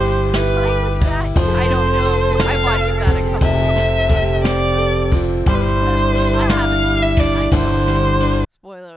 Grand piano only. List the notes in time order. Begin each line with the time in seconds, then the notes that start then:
Already playing: G3 E4
0.00 G4
0.34 E4
0.69 G4
1.03 E4
1.36 F3
1.70 C4
2.06 A4
2.39 C4
2.74 A4
3.08 C4
3.43 C3
3.76 C4
4.10 A4
4.44 C4
4.78 A4
5.13 C4
5.47 G3
5.81 D4
6.14 G3
6.49 D4
6.83 G3
7.18 D4
7.53 D3
7.86 G3
8.21 D4